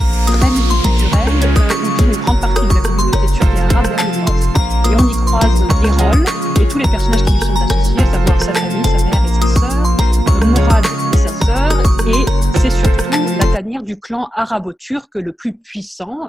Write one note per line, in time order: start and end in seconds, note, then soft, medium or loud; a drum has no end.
0.00 0.80 A#1 loud
0.00 1.12 C3 medium
0.00 2.25 F3 medium
0.00 0.94 A#3 medium
0.00 1.12 A#3 medium
0.00 1.12 F4 medium
0.00 0.94 A#4 medium
0.00 0.94 C5 medium
0.00 0.95 F5 medium
0.00 downlifter medium
0.13 shaker medium
0.27 0.41 A#3 medium
0.27 0.41 F4 medium
0.27 0.42 A#4 medium
0.27 0.42 C5 medium
0.27 0.36 D#6 medium
0.27 closed hi-hat medium
0.27 shaker medium
0.41 0.51 C#6 medium
0.41 kick loud
0.41 shaker medium
0.56 shaker medium
0.70 0.79 C6 medium
0.70 shaker medium
0.84 1.07 A#1 loud
0.84 0.98 A#3 medium
0.84 0.98 F4 medium
0.84 0.98 A#4 medium
0.84 0.97 C5 medium
0.84 0.94 A#5 medium
0.84 closed hi-hat medium
0.84 shaker medium
0.98 muted nylon-string guitar stroke soft
0.98 shaker medium
1.12 1.58 C#2 loud
1.12 1.36 C#3 medium
1.12 3.39 C#3 medium
1.12 1.37 G#3 medium
1.12 2.26 G#3 medium
1.12 1.37 F4 medium
1.12 2.26 F4 medium
1.12 1.37 C#5 medium
1.12 1.22 C#6 medium
1.12 kick medium
1.12 shaker medium
1.27 cross-stick loud
1.27 shaker medium
1.27 shaker soft
1.40 2.13 C#3 medium
1.40 2.13 G#3 medium
1.40 1.55 C#4 medium
1.40 1.55 F4 medium
1.40 2.13 F4 medium
1.40 1.55 G#4 medium
1.40 1.54 C#5 medium
1.40 2.14 C#5 medium
1.40 closed hi-hat medium
1.40 shaker medium
1.55 1.65 D#6 medium
1.55 muted nylon-string guitar stroke medium
1.55 kick medium
1.55 shaker medium
1.70 2.11 C#6 medium
1.70 cross-stick medium
1.70 clap medium
1.70 shaker medium
1.84 shaker medium
1.98 2.13 C#4 medium
1.98 2.13 F4 medium
1.98 2.13 G#4 loud
1.98 2.13 C#5 medium
1.98 kick medium
1.98 closed hi-hat medium
1.98 shaker medium
2.13 shaker medium
2.26 3.09 F#1 loud
2.26 3.22 F#3 medium
2.26 3.40 F#3 medium
2.26 3.41 A#3 medium
2.26 3.23 F#4 medium
2.26 3.40 F#4 medium
2.26 3.23 A#4 medium
2.26 3.24 C#5 medium
2.26 2.36 A#5 loud
2.26 kick loud
2.26 shaker medium
2.41 shaker medium
2.56 2.70 C#4 medium
2.56 2.70 F#4 medium
2.56 2.70 A#4 medium
2.56 2.71 C#5 medium
2.56 2.65 D#6 medium
2.56 cross-stick loud
2.56 closed hi-hat medium
2.56 shaker medium
2.70 2.79 C#6 medium
2.70 kick loud
2.70 shaker medium
2.84 cross-stick medium
2.84 shaker medium
2.99 3.08 C6 medium
2.99 shaker medium
3.12 3.36 F#1 medium
3.12 3.27 C#4 medium
3.12 3.27 F#4 medium
3.12 3.26 A#4 medium
3.12 3.26 C#5 loud
3.12 3.22 A#5 medium
3.12 cross-stick medium
3.12 closed hi-hat medium
3.12 shaker medium
3.27 muted nylon-string guitar stroke soft
3.27 shaker medium
3.40 3.87 F1 loud
3.40 5.68 C3 medium
3.40 3.65 F3 loud
3.40 4.54 F3 medium
3.40 4.54 A3 medium
3.40 3.65 F4 medium
3.40 6.81 F4 medium
3.40 3.66 A4 medium
3.40 3.66 C5 loud
3.40 kick medium
3.40 shaker medium
3.56 shaker soft
3.68 4.41 F3 medium
3.68 3.84 C4 loud
3.68 4.41 F4 medium
3.68 3.84 F4 medium
3.68 4.42 A4 medium
3.68 3.84 A4 loud
3.68 4.42 C5 loud
3.68 3.83 C5 loud
3.68 kick loud
3.68 closed hi-hat medium
3.68 shaker medium
3.84 muted nylon-string guitar stroke medium
3.84 cross-stick medium
3.84 shaker medium
3.98 4.08 A5 medium
3.98 clap medium
3.98 shaker medium
4.13 shaker medium
4.27 4.50 F1 medium
4.27 4.41 C4 medium
4.27 4.42 F4 medium
4.27 4.42 A4 medium
4.27 4.42 C5 medium
4.27 4.36 C6 medium
4.27 closed hi-hat medium
4.27 high timbale medium
4.27 shaker medium
4.42 shaker medium
4.54 5.37 A#1 loud
4.54 6.82 F3 medium
4.54 5.51 A#3 medium
4.54 5.69 A#3 medium
4.54 5.51 A#4 medium
4.54 5.52 C5 medium
4.54 5.52 F5 medium
4.54 4.65 A#5 loud
4.54 kick loud
4.54 shaker medium
4.70 shaker medium
4.84 4.98 A#3 medium
4.84 4.99 F4 medium
4.84 4.99 A#4 medium
4.84 4.99 C5 loud
4.84 4.93 D#6 medium
4.84 closed hi-hat medium
4.84 shaker medium
4.98 5.08 C#6 medium
4.98 kick medium
4.98 shaker medium
5.13 shaker medium
5.27 5.36 C6 medium
5.27 shaker medium
5.41 5.64 A#1 loud
5.41 5.56 A#3 medium
5.41 5.55 F4 loud
5.41 5.55 A#4 medium
5.41 5.54 C5 loud
5.41 5.51 A#5 medium
5.41 closed hi-hat medium
5.41 shaker medium
5.55 muted nylon-string guitar stroke medium
5.55 shaker medium
5.69 6.15 C#2 loud
5.69 5.93 C#3 medium
5.69 7.96 C#3 medium
5.69 5.94 G#3 medium
5.69 6.83 G#3 medium
5.69 5.94 F4 medium
5.69 5.94 C#5 medium
5.69 5.79 C#6 medium
5.69 kick medium
5.69 shaker medium
5.84 cross-stick loud
5.84 shaker soft
5.84 shaker medium
5.97 6.70 C#3 medium
5.97 6.70 G#3 medium
5.97 6.13 C#4 medium
5.97 6.13 F4 medium
5.97 6.71 F4 medium
5.97 6.12 G#4 medium
5.97 6.12 C#5 medium
5.97 6.71 D#5 medium
5.97 closed hi-hat medium
5.97 shaker medium
6.13 6.22 D#6 medium
6.13 kick loud
6.13 shaker medium
6.27 6.68 C#6 medium
6.27 cross-stick medium
6.27 clap medium
6.27 shaker medium
6.41 shaker soft
6.41 shaker medium
6.55 6.70 C#4 medium
6.55 6.70 F4 medium
6.55 6.70 G#4 medium
6.55 6.71 C#5 loud
6.55 kick medium
6.55 closed hi-hat medium
6.55 shaker medium
6.70 shaker medium
6.83 7.66 F#1 loud
6.83 7.79 F#3 medium
6.83 7.98 F#3 medium
6.83 7.98 A#3 medium
6.83 7.80 F#4 medium
6.83 7.98 F#4 medium
6.83 7.80 A#4 medium
6.83 7.81 C#5 medium
6.83 6.93 A#5 loud
6.83 kick loud
6.83 shaker medium
6.98 shaker medium
7.12 7.27 C#4 medium
7.12 7.27 F#4 medium
7.12 7.27 A#4 medium
7.12 7.28 C#5 medium
7.12 7.22 A#5 medium
7.12 cross-stick loud
7.12 closed hi-hat medium
7.12 shaker medium
7.27 7.36 G#5 medium
7.27 kick medium
7.27 shaker medium
7.41 cross-stick medium
7.41 shaker medium
7.56 7.65 A#5 medium
7.56 shaker medium
7.70 7.92 F#1 loud
7.70 7.84 C#4 medium
7.70 7.84 F#4 medium
7.70 7.84 A#4 loud
7.70 7.83 C#5 loud
7.70 7.79 G#5 medium
7.70 cross-stick medium
7.70 closed hi-hat medium
7.70 shaker medium
7.84 muted nylon-string guitar stroke soft
7.84 shaker medium
7.97 8.44 F1 loud
7.97 10.25 C3 medium
7.97 8.22 F3 loud
7.97 11.38 F3 medium
7.97 9.12 A3 medium
7.97 8.22 F4 medium
7.97 11.38 F4 medium
7.97 8.23 A4 medium
7.97 8.23 C5 loud
7.97 kick medium
7.97 shaker medium
8.13 high timbale medium
8.13 shaker soft
8.26 8.98 F3 medium
8.26 8.41 C4 medium
8.26 8.99 F4 medium
8.26 8.41 F4 loud
8.26 8.99 A4 medium
8.26 8.41 A4 loud
8.26 8.40 C5 loud
8.26 9.00 C5 loud
8.26 kick loud
8.26 closed hi-hat medium
8.26 shaker medium
8.41 muted nylon-string guitar stroke soft
8.41 cross-stick medium
8.41 shaker medium
8.56 8.65 A5 medium
8.56 cross-stick medium
8.56 clap medium
8.56 shaker medium
8.70 shaker soft
8.70 shaker medium
8.84 9.07 F1 medium
8.84 8.98 C4 loud
8.84 8.99 F4 loud
8.84 8.99 A4 loud
8.84 8.99 C5 loud
8.84 8.93 A5 medium
8.84 closed hi-hat medium
8.84 high timbale medium
8.84 shaker medium
8.99 shaker medium
9.11 9.95 A#1 loud
9.11 10.08 A#3 medium
9.11 10.26 A#3 medium
9.11 10.08 A#4 medium
9.11 10.09 C5 medium
9.11 10.09 F5 medium
9.11 9.22 A#5 loud
9.11 kick loud
9.11 shaker medium
9.27 shaker medium
9.41 9.55 A#3 medium
9.41 9.56 F4 medium
9.41 9.56 A#4 medium
9.41 9.56 C5 loud
9.41 9.51 D#6 medium
9.41 closed hi-hat medium
9.41 shaker medium
9.56 9.65 C#6 medium
9.56 kick loud
9.56 shaker medium
9.70 shaker medium
9.85 9.94 C6 medium
9.85 shaker medium
9.98 10.21 A#1 loud
9.98 10.13 A#3 medium
9.98 10.13 F4 medium
9.98 10.12 A#4 medium
9.98 10.12 C5 loud
9.98 10.08 A#5 medium
9.98 closed hi-hat medium
9.98 shaker medium
10.13 muted nylon-string guitar stroke soft
10.13 shaker medium
10.26 10.72 C#2 loud
10.26 10.50 C#3 medium
10.26 12.54 C#3 medium
10.26 10.51 G#3 medium
10.26 11.40 G#3 medium
10.26 10.51 F4 medium
10.26 10.52 C#5 loud
10.26 10.36 C#6 medium
10.26 kick medium
10.26 shaker medium
10.42 cross-stick loud
10.42 shaker soft
10.54 11.27 C#3 medium
10.54 11.27 G#3 medium
10.54 10.70 C#4 medium
10.54 10.70 F4 medium
10.54 11.28 F4 medium
10.54 10.69 G#4 medium
10.54 10.69 C#5 loud
10.54 11.28 C#5 medium
10.54 closed hi-hat medium
10.54 shaker medium
10.70 10.79 D#6 medium
10.70 kick loud
10.70 shaker medium
10.84 11.25 C#6 medium
10.84 cross-stick medium
10.84 clap medium
10.84 shaker medium
10.99 shaker soft
10.99 shaker medium
11.13 11.27 C#4 medium
11.13 11.27 F4 medium
11.13 11.27 G#4 loud
11.13 11.28 C#5 loud
11.13 kick medium
11.13 closed hi-hat medium
11.13 shaker medium
11.27 shaker medium
11.40 12.23 F#1 loud
11.40 12.37 F#3 medium
11.40 12.55 F#3 medium
11.40 12.55 A#3 medium
11.40 12.37 F#4 medium
11.40 12.55 F#4 medium
11.40 12.37 A#4 medium
11.40 12.38 C#5 medium
11.40 11.50 A#5 loud
11.40 kick loud
11.40 shaker medium
11.56 shaker medium
11.70 11.84 C#4 medium
11.70 11.84 F#4 medium
11.70 11.85 A#4 medium
11.70 11.85 C#5 medium
11.70 11.79 D#6 medium
11.70 cross-stick loud
11.70 closed hi-hat medium
11.70 shaker medium
11.85 11.94 C#6 medium
11.85 kick loud
11.85 shaker medium
11.99 cross-stick medium
11.99 shaker medium
12.13 12.22 C6 medium
12.13 shaker medium
12.27 12.50 F#1 medium
12.27 12.41 C#4 medium
12.27 12.41 F#4 medium
12.27 12.41 A#4 medium
12.27 12.40 C#5 loud
12.27 12.36 A#5 medium
12.27 cross-stick medium
12.27 closed hi-hat medium
12.27 shaker medium
12.41 muted nylon-string guitar stroke medium
12.41 shaker medium
12.54 13.01 F1 loud
12.54 13.58 C3 medium
12.54 12.79 F3 loud
12.54 13.58 F3 medium
12.54 13.58 A3 medium
12.54 12.79 F4 medium
12.54 13.58 F4 medium
12.54 12.80 A4 medium
12.54 12.80 C5 loud
12.54 kick medium
12.54 shaker medium
12.71 shaker soft
12.83 13.55 F3 medium
12.83 12.98 C4 medium
12.83 13.56 F4 medium
12.83 12.98 F4 loud
12.83 13.56 A4 medium
12.83 12.98 A4 loud
12.83 12.97 C5 medium
12.83 13.57 C5 loud
12.83 kick loud
12.83 closed hi-hat medium
12.83 shaker medium
12.99 muted nylon-string guitar stroke medium
12.99 cross-stick medium
12.99 shaker medium
13.13 13.22 A5 medium
13.13 clap medium
13.13 shaker medium
13.27 shaker medium
13.41 13.58 F1 medium
13.41 13.56 C4 loud
13.41 13.56 F4 loud
13.41 13.56 A4 loud
13.41 13.56 C5 loud
13.41 13.50 C6 medium
13.41 closed hi-hat medium
13.41 high timbale medium
13.41 shaker medium